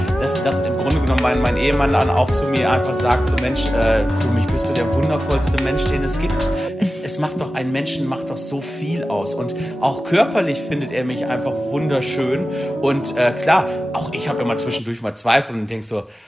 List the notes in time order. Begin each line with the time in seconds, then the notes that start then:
Already playing: E3 A3 C#4 E4 F#4
0.08 F#1 F#3 G#4, kick, mid tom, shaker
0.25 F#4, shaker
0.35 F#3 F#4, closed hi-hat, darbuka dum, shaker
0.52 F#2, mid tom, shaker
0.64 shaker
0.79 F#4, darbuka ka, shaker
0.90 C#2, closed hi-hat, mid tom, darbuka tek, shaker
1.07 C#4, kick, shaker
1.18 A4, finger snap, shaker
1.35 F#1, mid tom, shaker
1.45 F#3 B4, kick, closed hi-hat, darbuka ka, darbuka tek, darbuka dum, shaker
1.62 E4, shaker
1.73 A4, mid tom, shaker
1.89 F#2, darbuka tek, shaker
2.01 A3, kick, closed hi-hat, darbuka tek, shaker
2.17 mid tom, shaker
2.28 F#1 F#3 A3 B3 D4 F#4 G#4, kick, shaker
2.45 F#4, shaker
2.55 F#3 F#4, closed hi-hat, mid tom, darbuka dum, shaker
2.72 F#2, shaker
2.84 shaker
2.99 F#4, mid tom, darbuka ka, shaker
3.11 C#2, closed hi-hat, darbuka tek, shaker
3.27 C#4, kick, shaker
3.38 D4, finger snap, mid tom, shaker
3.55 F#1, shaker
3.66 F#3, closed hi-hat, shaker
3.82 E4, mid tom, darbuka tek, shaker
3.93 D4, shaker
4.09 F#2, darbuka tek, shaker
4.21 A3, closed hi-hat, mid tom, darbuka tek, darbuka dum, shaker
4.38 darbuka ka, shaker
4.48 E1 D3 F#3 G#3 C#4 E4, kick, shaker
4.64 F#4, mid tom, shaker
4.76 F#3, closed hi-hat, darbuka dum, shaker
4.93 E2, shaker
5.03 mid tom, shaker
5.20 F#4, darbuka ka, shaker
5.30 B1, closed hi-hat, darbuka tek, shaker
5.47 C#4, kick, mid tom, shaker
5.58 F#4, finger snap, shaker
5.75 E1, shaker
5.86 E3, kick, closed hi-hat, mid tom, darbuka ka, darbuka tek, darbuka dum, shaker
6.03 shaker
6.13 E3 E4, shaker
6.30 F#3, mid tom, darbuka tek, shaker
6.40 E1, closed hi-hat, darbuka tek, shaker
6.58 F#3, shaker
6.68 E3 F#3 A3 C#4 F#4
6.85 F#4
6.96 F#3
7.24 F#4
7.39 F#4, darbuka ka, darbuka dum
7.51 darbuka tek
7.68 C#4
7.79 E4, finger snap
7.95 darbuka dum
8.06 F#3
8.23 E4, darbuka ka, darbuka tek
8.51 darbuka tek
8.61 A3 F#4, darbuka tek
8.88 F#3 G#4
9.05 F#4
9.17 F#3
9.43 F#4
9.60 F#4, darbuka ka, darbuka dum
9.71 darbuka tek
9.88 C#4
9.98 E4, finger snap
10.26 F#3, darbuka tek
10.43 E4
10.70 darbuka tek, darbuka dum
10.81 A3, darbuka tek
11.09 F#2 D3 F#3 B3 D4
11.25 F#4
11.36 F#3
11.54 E4
11.64 F#4
11.81 F#4, darbuka ka, darbuka dum
11.91 darbuka tek
12.08 C#4
12.19 A4, finger snap
12.35 darbuka dum
12.47 F#3
12.63 E4, darbuka ka, darbuka tek
12.74 E4
12.90 darbuka tek
13.01 A3, darbuka tek
13.23 G#4
13.29 F#3 F#4
13.45 F#4
13.56 F#3
14.01 F#4, darbuka ka, darbuka dum
14.11 A4, darbuka tek
14.28 C#4
14.39 finger snap
14.66 F#3, darbuka tek